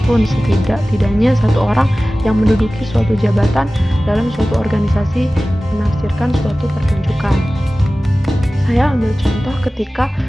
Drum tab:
CC |x-------|--------|--------|--------|
HH |-oxoxoxo|xoxoxoxo|xoxoxoxo|xoxoxoxo|
SD |--o---o-|--o---o-|--o---o-|--o---o-|
BD |o-o-o-o-|o-o-o-o-|o-o-o-o-|o-o-o-o-|

CC |--------|
HH |xoxoxoxo|
SD |--o---o-|
BD |o-o-o-o-|